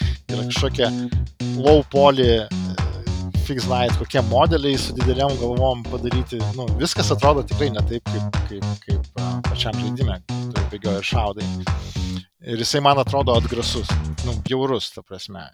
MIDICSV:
0, 0, Header, 1, 3, 480
1, 0, Start_track
1, 0, Tempo, 555556
1, 12, Time_signature, 4, 2, 24, 8
1, 12506, End_track
2, 0, Start_track
2, 0, Title_t, "Analog synth bass"
2, 0, Program_c, 0, 38
2, 10, Note_on_c, 0, 35, 99
2, 105, Note_off_c, 0, 35, 0
2, 251, Note_on_c, 0, 47, 92
2, 438, Note_off_c, 0, 47, 0
2, 490, Note_on_c, 0, 35, 93
2, 678, Note_off_c, 0, 35, 0
2, 733, Note_on_c, 0, 47, 89
2, 919, Note_off_c, 0, 47, 0
2, 971, Note_on_c, 0, 35, 74
2, 1065, Note_off_c, 0, 35, 0
2, 1213, Note_on_c, 0, 47, 89
2, 1400, Note_off_c, 0, 47, 0
2, 1450, Note_on_c, 0, 35, 102
2, 1545, Note_off_c, 0, 35, 0
2, 1691, Note_on_c, 0, 42, 106
2, 1785, Note_off_c, 0, 42, 0
2, 1930, Note_on_c, 0, 30, 95
2, 2025, Note_off_c, 0, 30, 0
2, 2170, Note_on_c, 0, 42, 92
2, 2358, Note_off_c, 0, 42, 0
2, 2412, Note_on_c, 0, 30, 95
2, 2599, Note_off_c, 0, 30, 0
2, 2652, Note_on_c, 0, 42, 89
2, 2839, Note_off_c, 0, 42, 0
2, 2892, Note_on_c, 0, 30, 74
2, 2986, Note_off_c, 0, 30, 0
2, 3134, Note_on_c, 0, 42, 90
2, 3320, Note_off_c, 0, 42, 0
2, 3372, Note_on_c, 0, 30, 94
2, 3466, Note_off_c, 0, 30, 0
2, 3613, Note_on_c, 0, 42, 97
2, 3800, Note_off_c, 0, 42, 0
2, 3851, Note_on_c, 0, 39, 99
2, 3945, Note_off_c, 0, 39, 0
2, 4092, Note_on_c, 0, 27, 92
2, 4279, Note_off_c, 0, 27, 0
2, 4332, Note_on_c, 0, 39, 95
2, 4519, Note_off_c, 0, 39, 0
2, 4572, Note_on_c, 0, 27, 93
2, 4759, Note_off_c, 0, 27, 0
2, 4812, Note_on_c, 0, 39, 74
2, 4906, Note_off_c, 0, 39, 0
2, 5051, Note_on_c, 0, 27, 89
2, 5239, Note_off_c, 0, 27, 0
2, 5290, Note_on_c, 0, 39, 101
2, 5385, Note_off_c, 0, 39, 0
2, 5529, Note_on_c, 0, 44, 104
2, 5624, Note_off_c, 0, 44, 0
2, 5770, Note_on_c, 0, 32, 93
2, 5865, Note_off_c, 0, 32, 0
2, 6011, Note_on_c, 0, 44, 92
2, 6199, Note_off_c, 0, 44, 0
2, 6251, Note_on_c, 0, 32, 96
2, 6439, Note_off_c, 0, 32, 0
2, 6490, Note_on_c, 0, 44, 92
2, 6678, Note_off_c, 0, 44, 0
2, 6730, Note_on_c, 0, 32, 77
2, 6825, Note_off_c, 0, 32, 0
2, 6967, Note_on_c, 0, 44, 85
2, 7157, Note_off_c, 0, 44, 0
2, 7210, Note_on_c, 0, 32, 103
2, 7305, Note_off_c, 0, 32, 0
2, 7445, Note_on_c, 0, 44, 102
2, 7542, Note_off_c, 0, 44, 0
2, 7689, Note_on_c, 0, 35, 100
2, 7784, Note_off_c, 0, 35, 0
2, 7927, Note_on_c, 0, 47, 95
2, 8116, Note_off_c, 0, 47, 0
2, 8170, Note_on_c, 0, 35, 97
2, 8358, Note_off_c, 0, 35, 0
2, 8408, Note_on_c, 0, 47, 92
2, 8597, Note_off_c, 0, 47, 0
2, 8650, Note_on_c, 0, 35, 73
2, 8745, Note_off_c, 0, 35, 0
2, 8893, Note_on_c, 0, 47, 86
2, 9080, Note_off_c, 0, 47, 0
2, 9130, Note_on_c, 0, 35, 100
2, 9225, Note_off_c, 0, 35, 0
2, 9373, Note_on_c, 0, 42, 104
2, 9466, Note_off_c, 0, 42, 0
2, 9609, Note_on_c, 0, 30, 97
2, 9704, Note_off_c, 0, 30, 0
2, 9855, Note_on_c, 0, 42, 88
2, 10040, Note_off_c, 0, 42, 0
2, 10089, Note_on_c, 0, 30, 97
2, 10278, Note_off_c, 0, 30, 0
2, 10330, Note_on_c, 0, 42, 85
2, 10518, Note_off_c, 0, 42, 0
2, 11530, Note_on_c, 0, 39, 96
2, 11625, Note_off_c, 0, 39, 0
2, 11771, Note_on_c, 0, 27, 93
2, 11958, Note_off_c, 0, 27, 0
2, 12010, Note_on_c, 0, 39, 96
2, 12198, Note_off_c, 0, 39, 0
2, 12250, Note_on_c, 0, 27, 93
2, 12438, Note_off_c, 0, 27, 0
2, 12506, End_track
3, 0, Start_track
3, 0, Title_t, "Drums"
3, 10, Note_on_c, 9, 36, 112
3, 10, Note_on_c, 9, 42, 51
3, 97, Note_off_c, 9, 36, 0
3, 97, Note_off_c, 9, 42, 0
3, 132, Note_on_c, 9, 42, 25
3, 218, Note_off_c, 9, 42, 0
3, 250, Note_on_c, 9, 46, 104
3, 336, Note_off_c, 9, 46, 0
3, 371, Note_on_c, 9, 42, 50
3, 457, Note_off_c, 9, 42, 0
3, 488, Note_on_c, 9, 39, 108
3, 490, Note_on_c, 9, 36, 114
3, 490, Note_on_c, 9, 42, 49
3, 574, Note_off_c, 9, 39, 0
3, 577, Note_off_c, 9, 36, 0
3, 577, Note_off_c, 9, 42, 0
3, 611, Note_on_c, 9, 42, 25
3, 697, Note_off_c, 9, 42, 0
3, 730, Note_on_c, 9, 46, 110
3, 817, Note_off_c, 9, 46, 0
3, 852, Note_on_c, 9, 42, 46
3, 938, Note_off_c, 9, 42, 0
3, 970, Note_on_c, 9, 36, 116
3, 970, Note_on_c, 9, 42, 50
3, 1056, Note_off_c, 9, 36, 0
3, 1056, Note_off_c, 9, 42, 0
3, 1093, Note_on_c, 9, 42, 23
3, 1179, Note_off_c, 9, 42, 0
3, 1210, Note_on_c, 9, 46, 101
3, 1296, Note_off_c, 9, 46, 0
3, 1331, Note_on_c, 9, 42, 49
3, 1418, Note_off_c, 9, 42, 0
3, 1447, Note_on_c, 9, 39, 119
3, 1450, Note_on_c, 9, 36, 117
3, 1450, Note_on_c, 9, 42, 49
3, 1534, Note_off_c, 9, 39, 0
3, 1537, Note_off_c, 9, 36, 0
3, 1537, Note_off_c, 9, 42, 0
3, 1571, Note_on_c, 9, 42, 23
3, 1657, Note_off_c, 9, 42, 0
3, 1690, Note_on_c, 9, 46, 98
3, 1777, Note_off_c, 9, 46, 0
3, 1811, Note_on_c, 9, 42, 49
3, 1897, Note_off_c, 9, 42, 0
3, 1929, Note_on_c, 9, 42, 46
3, 1931, Note_on_c, 9, 36, 117
3, 2016, Note_off_c, 9, 42, 0
3, 2017, Note_off_c, 9, 36, 0
3, 2050, Note_on_c, 9, 42, 24
3, 2136, Note_off_c, 9, 42, 0
3, 2170, Note_on_c, 9, 46, 98
3, 2256, Note_off_c, 9, 46, 0
3, 2291, Note_on_c, 9, 42, 49
3, 2377, Note_off_c, 9, 42, 0
3, 2407, Note_on_c, 9, 39, 104
3, 2410, Note_on_c, 9, 42, 49
3, 2411, Note_on_c, 9, 36, 114
3, 2494, Note_off_c, 9, 39, 0
3, 2496, Note_off_c, 9, 42, 0
3, 2497, Note_off_c, 9, 36, 0
3, 2530, Note_on_c, 9, 42, 23
3, 2617, Note_off_c, 9, 42, 0
3, 2650, Note_on_c, 9, 46, 107
3, 2651, Note_on_c, 9, 36, 61
3, 2737, Note_off_c, 9, 46, 0
3, 2738, Note_off_c, 9, 36, 0
3, 2772, Note_on_c, 9, 42, 48
3, 2858, Note_off_c, 9, 42, 0
3, 2891, Note_on_c, 9, 42, 50
3, 2892, Note_on_c, 9, 36, 119
3, 2978, Note_off_c, 9, 36, 0
3, 2978, Note_off_c, 9, 42, 0
3, 3012, Note_on_c, 9, 42, 24
3, 3098, Note_off_c, 9, 42, 0
3, 3128, Note_on_c, 9, 39, 33
3, 3131, Note_on_c, 9, 46, 100
3, 3214, Note_off_c, 9, 39, 0
3, 3217, Note_off_c, 9, 46, 0
3, 3251, Note_on_c, 9, 42, 48
3, 3338, Note_off_c, 9, 42, 0
3, 3368, Note_on_c, 9, 39, 108
3, 3370, Note_on_c, 9, 42, 46
3, 3372, Note_on_c, 9, 36, 119
3, 3454, Note_off_c, 9, 39, 0
3, 3457, Note_off_c, 9, 42, 0
3, 3459, Note_off_c, 9, 36, 0
3, 3491, Note_on_c, 9, 42, 23
3, 3577, Note_off_c, 9, 42, 0
3, 3612, Note_on_c, 9, 46, 98
3, 3698, Note_off_c, 9, 46, 0
3, 3732, Note_on_c, 9, 42, 49
3, 3818, Note_off_c, 9, 42, 0
3, 3852, Note_on_c, 9, 36, 108
3, 3853, Note_on_c, 9, 42, 46
3, 3939, Note_off_c, 9, 36, 0
3, 3939, Note_off_c, 9, 42, 0
3, 3973, Note_on_c, 9, 42, 24
3, 4059, Note_off_c, 9, 42, 0
3, 4093, Note_on_c, 9, 46, 98
3, 4179, Note_off_c, 9, 46, 0
3, 4213, Note_on_c, 9, 42, 49
3, 4299, Note_off_c, 9, 42, 0
3, 4328, Note_on_c, 9, 39, 106
3, 4331, Note_on_c, 9, 42, 47
3, 4332, Note_on_c, 9, 36, 110
3, 4415, Note_off_c, 9, 39, 0
3, 4417, Note_off_c, 9, 42, 0
3, 4418, Note_off_c, 9, 36, 0
3, 4451, Note_on_c, 9, 42, 25
3, 4538, Note_off_c, 9, 42, 0
3, 4572, Note_on_c, 9, 46, 106
3, 4658, Note_off_c, 9, 46, 0
3, 4691, Note_on_c, 9, 42, 48
3, 4777, Note_off_c, 9, 42, 0
3, 4812, Note_on_c, 9, 36, 120
3, 4812, Note_on_c, 9, 42, 50
3, 4898, Note_off_c, 9, 36, 0
3, 4899, Note_off_c, 9, 42, 0
3, 4932, Note_on_c, 9, 42, 23
3, 5019, Note_off_c, 9, 42, 0
3, 5051, Note_on_c, 9, 46, 95
3, 5137, Note_off_c, 9, 46, 0
3, 5170, Note_on_c, 9, 42, 48
3, 5256, Note_off_c, 9, 42, 0
3, 5288, Note_on_c, 9, 39, 110
3, 5291, Note_on_c, 9, 42, 48
3, 5292, Note_on_c, 9, 36, 117
3, 5374, Note_off_c, 9, 39, 0
3, 5377, Note_off_c, 9, 42, 0
3, 5378, Note_off_c, 9, 36, 0
3, 5411, Note_on_c, 9, 42, 23
3, 5498, Note_off_c, 9, 42, 0
3, 5530, Note_on_c, 9, 46, 98
3, 5616, Note_off_c, 9, 46, 0
3, 5648, Note_on_c, 9, 42, 49
3, 5735, Note_off_c, 9, 42, 0
3, 5769, Note_on_c, 9, 42, 51
3, 5772, Note_on_c, 9, 36, 105
3, 5856, Note_off_c, 9, 42, 0
3, 5858, Note_off_c, 9, 36, 0
3, 5890, Note_on_c, 9, 42, 25
3, 5976, Note_off_c, 9, 42, 0
3, 6010, Note_on_c, 9, 46, 97
3, 6097, Note_off_c, 9, 46, 0
3, 6131, Note_on_c, 9, 42, 52
3, 6217, Note_off_c, 9, 42, 0
3, 6249, Note_on_c, 9, 39, 105
3, 6251, Note_on_c, 9, 36, 109
3, 6252, Note_on_c, 9, 42, 51
3, 6335, Note_off_c, 9, 39, 0
3, 6338, Note_off_c, 9, 36, 0
3, 6338, Note_off_c, 9, 42, 0
3, 6371, Note_on_c, 9, 42, 26
3, 6458, Note_off_c, 9, 42, 0
3, 6491, Note_on_c, 9, 36, 57
3, 6491, Note_on_c, 9, 46, 101
3, 6577, Note_off_c, 9, 36, 0
3, 6578, Note_off_c, 9, 46, 0
3, 6613, Note_on_c, 9, 42, 48
3, 6699, Note_off_c, 9, 42, 0
3, 6730, Note_on_c, 9, 36, 110
3, 6732, Note_on_c, 9, 42, 52
3, 6817, Note_off_c, 9, 36, 0
3, 6818, Note_off_c, 9, 42, 0
3, 6853, Note_on_c, 9, 42, 26
3, 6939, Note_off_c, 9, 42, 0
3, 6971, Note_on_c, 9, 39, 33
3, 6974, Note_on_c, 9, 46, 97
3, 7057, Note_off_c, 9, 39, 0
3, 7060, Note_off_c, 9, 46, 0
3, 7092, Note_on_c, 9, 42, 52
3, 7178, Note_off_c, 9, 42, 0
3, 7209, Note_on_c, 9, 39, 109
3, 7211, Note_on_c, 9, 36, 114
3, 7212, Note_on_c, 9, 42, 52
3, 7296, Note_off_c, 9, 39, 0
3, 7297, Note_off_c, 9, 36, 0
3, 7298, Note_off_c, 9, 42, 0
3, 7334, Note_on_c, 9, 42, 24
3, 7421, Note_off_c, 9, 42, 0
3, 7452, Note_on_c, 9, 46, 94
3, 7538, Note_off_c, 9, 46, 0
3, 7572, Note_on_c, 9, 42, 49
3, 7659, Note_off_c, 9, 42, 0
3, 7690, Note_on_c, 9, 36, 107
3, 7692, Note_on_c, 9, 42, 52
3, 7777, Note_off_c, 9, 36, 0
3, 7778, Note_off_c, 9, 42, 0
3, 7812, Note_on_c, 9, 42, 26
3, 7899, Note_off_c, 9, 42, 0
3, 7931, Note_on_c, 9, 46, 98
3, 8017, Note_off_c, 9, 46, 0
3, 8050, Note_on_c, 9, 42, 55
3, 8137, Note_off_c, 9, 42, 0
3, 8168, Note_on_c, 9, 39, 112
3, 8170, Note_on_c, 9, 36, 113
3, 8170, Note_on_c, 9, 42, 52
3, 8254, Note_off_c, 9, 39, 0
3, 8256, Note_off_c, 9, 36, 0
3, 8257, Note_off_c, 9, 42, 0
3, 8291, Note_on_c, 9, 42, 27
3, 8378, Note_off_c, 9, 42, 0
3, 8409, Note_on_c, 9, 46, 102
3, 8495, Note_off_c, 9, 46, 0
3, 8530, Note_on_c, 9, 42, 51
3, 8617, Note_off_c, 9, 42, 0
3, 8649, Note_on_c, 9, 36, 111
3, 8651, Note_on_c, 9, 42, 55
3, 8736, Note_off_c, 9, 36, 0
3, 8737, Note_off_c, 9, 42, 0
3, 8770, Note_on_c, 9, 42, 25
3, 8857, Note_off_c, 9, 42, 0
3, 8888, Note_on_c, 9, 46, 96
3, 8975, Note_off_c, 9, 46, 0
3, 9009, Note_on_c, 9, 42, 53
3, 9095, Note_off_c, 9, 42, 0
3, 9127, Note_on_c, 9, 39, 111
3, 9130, Note_on_c, 9, 36, 106
3, 9130, Note_on_c, 9, 42, 53
3, 9214, Note_off_c, 9, 39, 0
3, 9216, Note_off_c, 9, 36, 0
3, 9216, Note_off_c, 9, 42, 0
3, 9250, Note_on_c, 9, 42, 25
3, 9336, Note_off_c, 9, 42, 0
3, 9369, Note_on_c, 9, 46, 94
3, 9455, Note_off_c, 9, 46, 0
3, 9490, Note_on_c, 9, 42, 53
3, 9576, Note_off_c, 9, 42, 0
3, 9610, Note_on_c, 9, 36, 108
3, 9611, Note_on_c, 9, 42, 55
3, 9696, Note_off_c, 9, 36, 0
3, 9697, Note_off_c, 9, 42, 0
3, 9731, Note_on_c, 9, 42, 26
3, 9817, Note_off_c, 9, 42, 0
3, 9851, Note_on_c, 9, 46, 101
3, 9938, Note_off_c, 9, 46, 0
3, 9971, Note_on_c, 9, 42, 53
3, 10057, Note_off_c, 9, 42, 0
3, 10087, Note_on_c, 9, 39, 121
3, 10090, Note_on_c, 9, 36, 108
3, 10090, Note_on_c, 9, 42, 52
3, 10174, Note_off_c, 9, 39, 0
3, 10176, Note_off_c, 9, 36, 0
3, 10176, Note_off_c, 9, 42, 0
3, 10211, Note_on_c, 9, 42, 28
3, 10297, Note_off_c, 9, 42, 0
3, 10328, Note_on_c, 9, 46, 99
3, 10330, Note_on_c, 9, 36, 61
3, 10415, Note_off_c, 9, 46, 0
3, 10416, Note_off_c, 9, 36, 0
3, 10449, Note_on_c, 9, 42, 52
3, 10535, Note_off_c, 9, 42, 0
3, 11170, Note_on_c, 9, 48, 49
3, 11256, Note_off_c, 9, 48, 0
3, 11290, Note_on_c, 9, 47, 74
3, 11377, Note_off_c, 9, 47, 0
3, 11411, Note_on_c, 9, 45, 77
3, 11497, Note_off_c, 9, 45, 0
3, 11529, Note_on_c, 9, 42, 56
3, 11529, Note_on_c, 9, 49, 101
3, 11529, Note_on_c, 9, 82, 43
3, 11531, Note_on_c, 9, 36, 112
3, 11616, Note_off_c, 9, 42, 0
3, 11616, Note_off_c, 9, 49, 0
3, 11616, Note_off_c, 9, 82, 0
3, 11617, Note_off_c, 9, 36, 0
3, 11651, Note_on_c, 9, 42, 28
3, 11651, Note_on_c, 9, 82, 29
3, 11737, Note_off_c, 9, 42, 0
3, 11737, Note_off_c, 9, 82, 0
3, 11770, Note_on_c, 9, 46, 104
3, 11770, Note_on_c, 9, 82, 79
3, 11857, Note_off_c, 9, 46, 0
3, 11857, Note_off_c, 9, 82, 0
3, 11891, Note_on_c, 9, 42, 57
3, 11891, Note_on_c, 9, 82, 35
3, 11978, Note_off_c, 9, 42, 0
3, 11978, Note_off_c, 9, 82, 0
3, 12008, Note_on_c, 9, 39, 124
3, 12011, Note_on_c, 9, 42, 54
3, 12011, Note_on_c, 9, 82, 44
3, 12012, Note_on_c, 9, 36, 105
3, 12095, Note_off_c, 9, 39, 0
3, 12097, Note_off_c, 9, 42, 0
3, 12098, Note_off_c, 9, 36, 0
3, 12098, Note_off_c, 9, 82, 0
3, 12131, Note_on_c, 9, 42, 26
3, 12131, Note_on_c, 9, 82, 31
3, 12217, Note_off_c, 9, 42, 0
3, 12218, Note_off_c, 9, 82, 0
3, 12250, Note_on_c, 9, 46, 102
3, 12250, Note_on_c, 9, 82, 80
3, 12336, Note_off_c, 9, 46, 0
3, 12336, Note_off_c, 9, 82, 0
3, 12372, Note_on_c, 9, 42, 57
3, 12372, Note_on_c, 9, 82, 33
3, 12458, Note_off_c, 9, 42, 0
3, 12458, Note_off_c, 9, 82, 0
3, 12506, End_track
0, 0, End_of_file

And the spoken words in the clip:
yra kažkokie low poly, fix night, kokie modeliai su dideliam galvom padaryti. Nu, viskas atrodo tikrai ne taip, kaip, kaip, kaip pačiam žaidime, kur tu jau bėgioji ir šaudai. Ir jisai man atrodo atgrasus, nu, bjaurus, ta prasme.